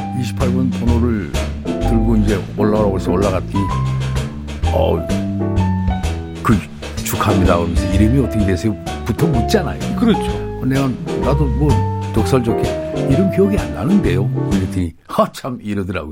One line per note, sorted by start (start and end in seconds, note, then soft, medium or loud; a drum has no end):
0.00 0.38 G2 medium
0.00 0.39 G5 medium
0.40 0.85 F#2 medium
0.40 kick soft
0.40 snare medium
0.40 hi-hat pedal medium
0.71 snare soft
0.87 1.16 E2 medium
0.87 brush sweep soft
0.87 kick soft
0.87 snare soft
1.17 muted upright bass stroke soft
1.34 1.79 D2 medium
1.34 kick soft
1.34 snare medium
1.34 hi-hat pedal medium
1.65 2.24 F3 medium
1.65 2.24 A3 medium
1.65 2.25 B3 medium
1.65 2.25 E4 medium
1.65 1.82 E5 medium
1.65 snare soft
1.81 2.26 G1 medium
1.81 brush sweep soft
1.81 kick soft
1.81 snare soft
1.85 2.27 G5 medium
2.27 2.73 A1 medium
2.27 kick soft
2.27 snare medium
2.27 hi-hat pedal soft
2.58 3.02 F3 medium
2.58 3.02 A3 medium
2.58 3.03 B3 medium
2.58 3.03 E4 medium
2.74 3.20 B1 medium
2.74 brush sweep soft
2.74 kick soft
2.74 snare soft
3.06 3.20 F3 medium
3.06 3.20 A3 medium
3.06 3.20 B3 medium
3.06 3.21 E4 medium
3.21 3.67 A1 medium
3.21 kick soft
3.21 snare medium
3.21 hi-hat pedal medium
3.53 3.69 B5 medium
3.53 snare soft
3.69 4.14 C2 medium
3.69 4.13 C6 medium
3.69 brush sweep soft
3.69 kick soft
3.69 snare soft
3.85 snare soft
4.00 snare soft
4.15 4.61 D2 loud
4.15 kick soft
4.15 snare medium
4.15 hi-hat pedal medium
4.47 snare soft
4.62 5.08 E2 medium
4.62 brush sweep soft
4.62 kick soft
4.62 snare soft
4.67 4.95 G5 medium
4.97 5.54 E5 medium
5.09 5.55 G2 medium
5.09 kick soft
5.09 snare medium
5.09 hi-hat pedal medium
5.40 5.54 E3 medium
5.40 5.54 A3 medium
5.40 5.55 D4 medium
5.40 5.55 F#4 medium
5.56 6.02 F#2 medium
5.56 5.89 A5 medium
5.56 brush sweep soft
5.56 kick soft
5.56 snare soft
5.88 6.33 F#5 loud
5.88 kick medium
6.03 6.49 E2 medium
6.03 kick soft
6.03 snare medium
6.03 hi-hat pedal medium
6.35 snare soft
6.50 6.96 D2 medium
6.50 brush sweep soft
6.50 kick soft
6.50 snare soft
6.82 snare medium
6.97 7.43 A2 medium
6.97 hi-hat pedal medium
7.13 snare medium
7.29 7.43 G2 medium
7.29 7.43 E3 medium
7.29 7.43 A3 medium
7.29 7.43 D4 medium
7.29 7.43 F#4 medium
7.29 snare medium
7.44 7.90 G2 medium
7.44 7.55 B3 medium
7.44 7.52 B4 medium
7.44 brush sweep soft
7.44 kick medium
7.44 snare soft
7.44 crash medium
7.76 8.21 D4 medium
7.76 8.20 D5 medium
7.76 kick medium
7.76 ride medium
7.91 8.37 D2 medium
7.91 hi-hat pedal soft
8.24 8.83 E4 medium
8.24 8.88 E5 medium
8.39 8.84 E2 medium
8.39 brush sweep soft
8.39 kick soft
8.39 snare soft
8.86 9.15 D2 medium
8.86 9.31 F#4 medium
8.86 9.35 F#5 medium
8.86 kick soft
8.86 snare medium
8.86 hi-hat pedal soft
9.17 9.31 F3 medium
9.17 9.31 A#3 medium
9.17 9.32 D#4 medium
9.17 9.32 G#4 medium
9.17 muted upright bass stroke soft
9.17 snare soft
9.33 9.79 C#2 medium
9.33 10.09 F4 medium
9.33 10.08 F5 medium
9.33 brush sweep soft
9.33 kick soft
9.33 snare soft
9.80 10.26 B1 medium
9.80 kick soft
9.80 snare medium
9.80 hi-hat pedal medium
10.13 10.58 G#4 medium
10.13 10.57 G#5 medium
10.13 snare soft
10.28 10.73 G#1 medium
10.28 brush sweep soft
10.28 kick soft
10.28 snare soft
10.74 11.20 A#1 medium
10.74 kick soft
10.74 snare medium
10.74 hi-hat pedal medium
11.06 11.20 F3 medium
11.06 11.20 A#3 medium
11.06 11.21 D#4 medium
11.06 11.21 G4 medium
11.06 snare soft
11.22 11.67 C2 medium
11.22 11.67 A#4 medium
11.22 11.71 A#5 medium
11.22 brush sweep soft
11.22 kick soft
11.22 snare soft
11.69 12.15 G2 medium
11.69 12.13 A4 medium
11.69 12.18 A5 medium
11.69 kick soft
11.69 snare medium
11.69 hi-hat pedal soft
12.01 snare soft
12.16 12.45 F2 medium
12.16 12.47 G4 medium
12.16 12.47 G5 medium
12.16 brush sweep soft
12.16 kick soft
12.16 snare soft
12.47 12.61 F3 medium
12.47 12.62 A#3 medium
12.47 12.62 D#4 medium
12.47 12.63 F4 medium
12.47 12.62 G4 medium
12.47 12.65 F5 medium
12.47 muted upright bass stroke soft
12.63 12.92 D#2 medium
12.63 13.08 D#4 medium
12.63 13.08 D#5 medium
12.63 kick soft
12.63 snare medium
12.63 hi-hat pedal medium
12.94 13.08 D3 medium
12.94 13.08 G3 medium
12.94 13.09 C4 medium
12.94 13.09 F4 medium
12.94 muted upright bass stroke soft
12.94 snare soft
13.10 13.56 G2 medium
13.10 13.41 E4 medium
13.10 13.44 E5 medium
13.10 brush sweep soft
13.10 kick soft
13.10 snare soft
13.44 13.87 D4 medium
13.44 14.80 D5 medium
13.57 14.03 A#2 medium
13.57 kick soft
13.57 snare medium
13.57 hi-hat pedal medium
13.88 14.02 E3 medium
13.88 14.03 A3 medium
13.88 14.03 D4 medium
13.88 14.03 F#4 medium
13.88 snare soft
14.04 14.50 C3 medium
14.04 brush sweep soft
14.04 kick soft
14.04 snare soft
14.35 14.50 E3 medium
14.35 14.50 A3 medium
14.35 14.50 D4 medium
14.35 14.51 F#4 medium
14.51 14.81 G2 medium
14.51 kick soft
14.51 snare medium
14.51 hi-hat pedal medium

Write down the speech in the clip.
28번 번호를 들고 이제 올라오라고 해서 올라갔더니, 어, 그 축하합니다. 그러면서 이름이 어떻게 되세요? 부터 묻잖아요. 그래서 그렇죠. 내가, 나도 뭐, 덕설 좋게, 이름 기억이 안 나는데요? 이랬더니, 아, 참, 이러더라고요.